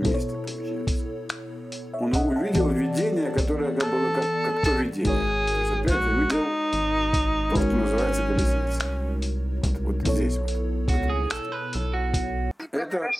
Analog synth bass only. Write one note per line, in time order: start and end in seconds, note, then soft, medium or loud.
5.06 5.85 G#1 medium
5.88 6.26 A#1 medium
6.32 6.40 G#1 soft
6.73 7.52 G#1 medium
7.57 8.41 G#1 medium
8.39 8.83 A#1 medium
8.82 9.60 C2 medium
9.64 10.02 C2 medium
10.06 10.90 B1 medium
10.89 11.27 C#2 medium
11.32 11.40 B1 soft
11.75 12.51 B1 medium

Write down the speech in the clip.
месте получается, он увидел видение, которое как было как, как то видение. То есть опять увидел то, что называется колесницей. Вот, вот здесь вот, в этом месте. Это,